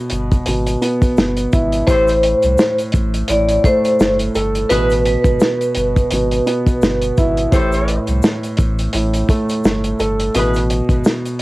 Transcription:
Already playing: B2
0.10 G1, closed hi-hat, shaker
0.32 kick, closed hi-hat, shaker
0.46 G#1 B2, closed hi-hat, shaker
0.67 closed hi-hat, shaker
0.81 B3, closed hi-hat, shaker
1.02 kick, closed hi-hat, shaker
1.17 G1, snare, shaker
1.37 closed hi-hat, shaker
1.52 G#1 E4, kick, closed hi-hat, shaker
1.72 closed hi-hat, shaker
1.87 A1 A2 G4 A4 C5, kick, closed hi-hat, shaker
2.08 closed hi-hat, shaker
2.23 closed hi-hat, shaker
2.42 C2, closed hi-hat, shaker
2.58 snare, shaker
2.78 closed hi-hat, shaker
2.92 A1, kick, closed hi-hat, shaker
3.14 closed hi-hat, shaker
3.28 A1 A2 D5, closed hi-hat, shaker
3.49 closed hi-hat, shaker
3.64 A3 C5, kick, closed hi-hat, shaker
3.85 closed hi-hat, shaker
4.00 G1, snare, shaker
4.19 closed hi-hat, shaker
4.35 G1 A4, closed hi-hat, shaker
4.55 closed hi-hat, shaker
4.69 A1 B2 E4 G#4 B4, closed hi-hat, shaker
4.90 closed hi-hat, shaker
5.05 B4, closed hi-hat, shaker
5.24 G#1, kick, closed hi-hat, shaker
5.40 snare, shaker
5.61 closed hi-hat, shaker
5.75 G1, closed hi-hat, shaker
5.96 kick, closed hi-hat, shaker
6.11 G#1 B2, closed hi-hat, shaker
6.31 closed hi-hat, shaker
6.46 B3, closed hi-hat, shaker
6.67 kick, closed hi-hat, shaker
6.82 G1, snare, shaker
7.02 closed hi-hat, shaker
7.17 G#1 E4, kick, closed hi-hat, shaker
7.37 closed hi-hat, shaker
7.52 A1 A2 G4 A4 C5, kick, closed hi-hat, shaker
7.72 closed hi-hat, shaker
7.88 closed hi-hat, shaker
8.07 C2, closed hi-hat, shaker
8.22 snare, shaker
8.43 closed hi-hat, shaker
8.57 A1, kick, closed hi-hat, shaker
8.79 closed hi-hat, shaker
8.93 A1 A2, closed hi-hat, shaker
9.14 closed hi-hat, shaker
9.29 A3, kick, closed hi-hat, shaker
9.49 closed hi-hat, shaker
9.64 G1, snare, shaker
9.84 closed hi-hat, shaker
9.99 G1 A4, closed hi-hat, shaker
10.20 closed hi-hat, shaker
10.35 A1 B2 E4 G#4 B4, closed hi-hat, shaker
10.54 closed hi-hat, shaker
10.70 closed hi-hat, shaker
10.89 G#1, kick, closed hi-hat, shaker
11.04 snare, shaker
11.25 closed hi-hat, shaker

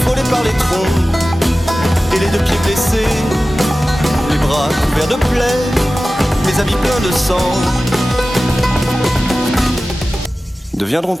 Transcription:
Already playing: F2 D#4 F4 A#4 C5, riser
0.01 F3 A#3 D#4 A#4, kick, tambourine
0.10 G4 C5, tambourine
0.14 low woodblock
0.25 G#3, open hi-hat, tambourine
0.37 D4 F5, tambourine
0.49 F3, kick, tambourine, low woodblock
0.61 C4, tambourine
0.73 F3, open hi-hat, tambourine, low woodblock
0.85 tambourine
0.96 G#3, kick, tambourine
1.08 D4, tambourine, low woodblock
1.17 F3 A#5, open hi-hat, tambourine
1.33 C4, tambourine, low woodblock
1.44 F3, kick, tambourine
1.56 tambourine
1.67 G#3, open hi-hat, tambourine, low woodblock
1.80 D4, tambourine
1.92 F3, kick, tambourine, low woodblock
2.04 C4, tambourine
2.16 F3, open hi-hat, tambourine
2.28 tambourine, low woodblock
2.39 G3 G#3, kick, tambourine
2.52 D4, tambourine, low woodblock
2.63 F3, open hi-hat, tambourine
2.75 C4, tambourine
2.87 F3, kick, tambourine, low woodblock
2.99 tambourine
3.11 C3, open hi-hat, tambourine, low woodblock
3.23 C4, tambourine
3.35 D4, kick, tambourine
3.47 C4, tambourine, low woodblock
3.58 F3, open hi-hat, tambourine
3.71 tambourine, low woodblock
3.82 F3 C4 G4 D5 D#5, kick, snare, tambourine
3.94 C4, tambourine, low woodblock
4.00 F4
4.06 F3, open hi-hat, tambourine
4.18 D#4, tambourine, low woodblock
4.29 G3, kick, snare, tambourine
4.42 D4, tambourine
4.53 F3 A#4, open hi-hat, tambourine, low woodblock
4.66 C4, tambourine
4.77 F3, kick, snare, tambourine, low woodblock
4.89 G5, tambourine
5.01 G3, open hi-hat, tambourine
5.14 D4, tambourine, low woodblock
5.25 F3, kick, snare, tambourine
5.37 C4, tambourine, low woodblock
5.49 F3 C4, open hi-hat, tambourine
5.62 tambourine
5.73 G3, kick, snare, tambourine, low woodblock
5.85 D4, tambourine
5.97 F3, open hi-hat, tambourine, low woodblock
6.09 C4, tambourine
6.20 F3 G3, kick, snare, tambourine
6.33 tambourine, low woodblock
6.44 G3, open hi-hat, tambourine
6.56 D4, tambourine, low woodblock
6.68 F3, kick, snare, tambourine
6.80 C4, tambourine
6.92 F3, open hi-hat, tambourine, low woodblock
7.05 tambourine
7.15 G3, kick, snare, tambourine, low woodblock
7.27 D4, tambourine
7.39 F3, open hi-hat, tambourine
7.51 C4, tambourine, low woodblock
7.63 F3 A#3 D#4 A#4 F5 G5, kick, snare, tambourine
7.76 tambourine, low woodblock
7.87 G3, snare, open hi-hat, tambourine
7.99 D4, tambourine
8.11 F3, kick, snare, tambourine, low woodblock
8.23 C4, tambourine
8.34 F3, snare, open hi-hat, tambourine, low woodblock
8.47 tambourine
8.59 G3, kick, snare, tambourine
8.71 D4, tambourine, low woodblock
8.82 F3, snare, open hi-hat, tambourine
8.95 C4, tambourine, low woodblock
9.06 F3, kick, snare, tambourine
9.19 tambourine
9.30 F3 G3, snare, open hi-hat, tambourine, low woodblock
9.42 D4, tambourine
9.54 F3 D#5, kick, snare, tambourine, low woodblock
9.66 C4, snare
9.78 F3, snare, open hi-hat, tambourine
9.90 snare, tambourine, low woodblock
10.01 D#3 G3, kick, snare, tambourine
10.14 D4, snare, low woodblock

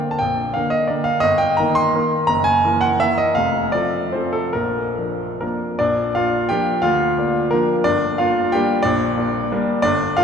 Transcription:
Already playing: D3 A#3 A#4 G5
0.11 A5
0.19 A#1 G5
0.54 D3 A#3 A#4 F5
0.70 D#5
0.87 D3 A#3 A#4 D5
1.04 F5
1.20 G1 D#5
1.38 G5
1.57 D#3 A#3 A#4 A#5
1.75 C6
1.95 D#3 A#3 A#4
2.27 F#1 A#5
2.44 G#5
2.64 E3 A#3 A#4
2.81 F#5
3.00 E3 A#3 A#4 E5
3.18 D#5
3.35 F1 F5
3.72 F3 C4 A4 D5
4.12 F3 C4 A4 C5
4.33 A4
4.53 A#1 A#4
4.98 F3 D4 A#4
5.41 F3 A#3 D4 A#4
5.79 A#1 D4 D5
6.15 A#3 D4 F4 F5
6.49 F3 A#3 D4 G4 G5
6.82 D2 F4 F5
7.18 A#3 D4
7.51 F3 A#3 D4 A#4
7.84 G1 D4 D5
8.18 A#3 D4 F4 F5
8.52 G3 A#3 D4 G4 G5
8.83 A#1 D4 D5
9.17 A#3 D4
9.52 G3 A#3 D4
9.82 G1 D4 D5
10.17 A#3 D4 F4 F5

